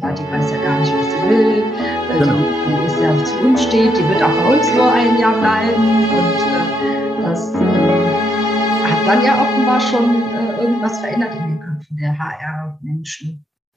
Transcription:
0.02 F#2 C#4 F#4 A4
0.33 A3
0.63 C#4 F#4
0.92 C#3
1.22 C#4 F#4
1.51 A3
1.79 E2 B3 G#4 B4
2.09 B3
2.37 E4 G#4
2.67 B2
2.96 E4 G#4
3.26 B3
3.53 E2 A3 A4
3.84 B3
4.15 E4 A4
4.45 B2
4.76 E4 A4
5.08 B3
5.41 F#2 A3 G#4 C#5
5.76 A3
6.10 C#4 G#4
6.45 C#3
6.80 C#4 G#4
7.18 A3
7.54 F#2 A3 G#4 C#5
7.61 F#3
7.68 A3
7.75 C#4
7.82 G#4
7.89 C#5

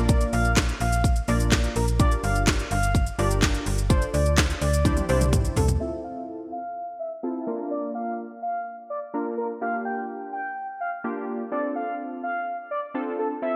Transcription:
Already playing: A#1 A#3 D4 F4 A#4 D5
0.09 D5, kick, closed hi-hat, shaker
0.21 closed hi-hat, shaker
0.33 A#1 F5, open hi-hat, shaker
0.45 closed hi-hat, shaker
0.57 kick, snare, clap, closed hi-hat, shaker
0.69 closed hi-hat, shaker
0.81 A#1 F5, open hi-hat, shaker
0.92 closed hi-hat, shaker
1.04 kick, closed hi-hat, shaker
1.16 closed hi-hat, shaker
1.28 A#1 A#3 D4 F4 A#4 D5, open hi-hat, shaker
1.40 closed hi-hat, shaker
1.52 kick, snare, clap, closed hi-hat, shaker
1.64 closed hi-hat, shaker
1.76 A#1 A#4, open hi-hat, shaker
1.88 closed hi-hat, shaker
1.99 D4 F4 G4 A#4 D5, kick, closed hi-hat, shaker
2.11 closed hi-hat, shaker
2.24 G1 F5, open hi-hat, shaker
2.35 closed hi-hat, shaker
2.47 kick, snare, clap, closed hi-hat, shaker
2.59 closed hi-hat, shaker
2.71 G1 F5, open hi-hat, shaker
2.83 closed hi-hat, shaker
2.95 kick, closed hi-hat, shaker
3.07 closed hi-hat, shaker
3.18 G1 D4 F4 G4 A#4 D5, open hi-hat, shaker
3.31 closed hi-hat, shaker
3.42 kick, snare, clap, closed hi-hat, shaker
3.54 closed hi-hat, shaker
3.66 G1, open hi-hat, shaker
3.78 closed hi-hat, shaker
3.89 D4 F4 A4 C5 D5, kick, closed hi-hat, shaker
4.02 closed hi-hat, shaker
4.14 D2 D5, open hi-hat, shaker
4.26 closed hi-hat, shaker
4.38 kick, snare, clap, closed hi-hat, shaker
4.50 closed hi-hat, shaker
4.61 D2 D5, open hi-hat, shaker
4.73 closed hi-hat, shaker
4.85 D4 E4 G4 C5 D5, kick, closed hi-hat, high tom, shaker
4.97 closed hi-hat, high tom, shaker
5.09 C2 D4 E4 G4 C5 D5, open hi-hat, shaker
5.21 closed hi-hat, mid tom, shaker
5.33 kick, closed hi-hat, mid tom, shaker
5.45 closed hi-hat, shaker
5.57 C2 A4, floor tom, open hi-hat, shaker
5.68 closed hi-hat, floor tom, shaker
5.80 C4 E4 F4 A4 E5
6.04 F5
6.52 F5
6.99 E5
7.23 C4 E4 F4 A4
7.47 A#3 D4 F4 A#4
7.71 D5
7.95 F5
8.42 F5
8.90 D5
9.14 A#3 D4 F4 A#4
9.37 A#4
9.61 A#3 D4 F4 G4 F5
9.85 G5
10.33 G5
10.81 F5
11.04 A#3 D4 F4 G4
11.52 C4 D4 F4 A4 D5
11.76 F5
12.23 F5
12.71 D5
12.94 C4 D4 F4 A4
13.19 A4
13.42 C4 E4 F4 A4 E5

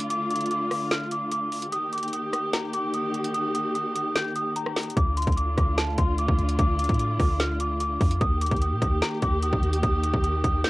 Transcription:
Already playing: D3 A3 F4
0.00 closed hi-hat
0.10 D6, closed hi-hat
0.30 D6, closed hi-hat
0.36 closed hi-hat
0.41 closed hi-hat
0.46 closed hi-hat
0.51 D6, closed hi-hat
0.71 D6, cross-stick, open hi-hat
0.91 F6, snare, closed hi-hat
1.11 D6, closed hi-hat
1.32 D6, closed hi-hat
1.52 closed hi-hat, open hi-hat
1.62 closed hi-hat
1.72 D#3 A#3 G4 D#6, closed hi-hat
1.93 D6, closed hi-hat
1.98 closed hi-hat
2.03 closed hi-hat
2.08 closed hi-hat
2.13 D#6, closed hi-hat
2.33 D#6, cross-stick, closed hi-hat
2.53 A#5, snare, closed hi-hat
2.74 D6, closed hi-hat
2.94 D#6, closed hi-hat
3.14 closed hi-hat
3.24 closed hi-hat
3.34 D#6, closed hi-hat
3.55 D#6, closed hi-hat
3.75 D#6, closed hi-hat
3.95 D#6, closed hi-hat
4.16 G6, snare, closed hi-hat
4.36 D#6, closed hi-hat
4.56 A#5, closed hi-hat
4.66 cross-stick
4.76 snare, closed hi-hat, open hi-hat
4.83 closed hi-hat
4.90 closed hi-hat
4.96 D2 D3 A3 F4 D6, kick, closed hi-hat
5.17 C6, closed hi-hat
5.22 closed hi-hat
5.27 D2, kick, closed hi-hat
5.32 closed hi-hat
5.37 D6, closed hi-hat
5.58 D2 D6, kick, cross-stick, closed hi-hat
5.77 A5, snare, closed hi-hat
5.98 D2 C6, kick, closed hi-hat
6.18 D6, closed hi-hat
6.28 D2, kick
6.39 D2, closed hi-hat
6.49 closed hi-hat
6.59 D2 D6, kick, closed hi-hat
6.79 D6, closed hi-hat
6.84 closed hi-hat
6.89 A2, kick, closed hi-hat
6.94 closed hi-hat
6.99 D6, closed hi-hat
7.20 D2 D6, kick, cross-stick, open hi-hat
7.40 F6, snare, closed hi-hat
7.60 D6, closed hi-hat
7.80 D6, closed hi-hat
8.01 F2, kick, closed hi-hat, open hi-hat
8.11 closed hi-hat
8.21 D#2 D#3 A#3 G4 D#6, kick, closed hi-hat
8.41 D6, closed hi-hat
8.46 closed hi-hat
8.51 D#2, kick, closed hi-hat
8.56 closed hi-hat
8.62 D#6, closed hi-hat
8.72 A#2
8.82 D#2 D#6, kick, cross-stick, closed hi-hat
9.02 A#5, snare, closed hi-hat
9.22 D#2 D6, kick, closed hi-hat
9.42 D#6, closed hi-hat
9.53 D#2, kick
9.63 D#2, closed hi-hat
9.73 closed hi-hat
9.83 D#2 D#6, kick, closed hi-hat
10.03 D#6, closed hi-hat
10.14 D#2, kick
10.24 D#6, closed hi-hat
10.44 D#2 D#6, kick, closed hi-hat
10.64 G6, snare, closed hi-hat

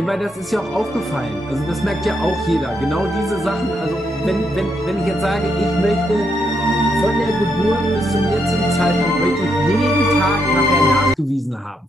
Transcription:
Already playing: A1
0.00 C#5 A5
0.20 E5 C#6
0.36 D2 A3 F4 D5 D6
0.40 D3
0.79 C4
1.20 D4
1.58 A3 F4 A5 A6
1.98 G4
2.35 A4
2.70 D2 G3 E4 A4 G5 G6
3.45 F3 F5 F6
3.82 C#2 E3 E4 E5 E6
4.56 C#3 C#5 C#6
4.75 E3 E5 E6
4.93 D2 F3 D4 F5 F6
6.11 A#3 D4 G4 A#5 A#6
6.52 F4
6.87 G4
7.23 F1 A3 D4 A4 A5 A6
7.95 G3 G5 G6
8.32 F3 D4 A4 F5 F6
9.01 C4 C6 C7
9.36 G1 A#3 D4 A#4 A#6
9.40 A#5
9.69 D7
9.73 D4 D6
10.41 C4 G4 C6 C7

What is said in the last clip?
Ja, weil das ist ja auch aufgefallen. Also das merkt ja auch jeder. Genau diese Sachen. Also wenn, wenn, wenn ich jetzt sage, ich möchte von der Geburt bis zum jetzigen Zeitpunkt möchte ich jeden Tag nachher nachgewiesen haben.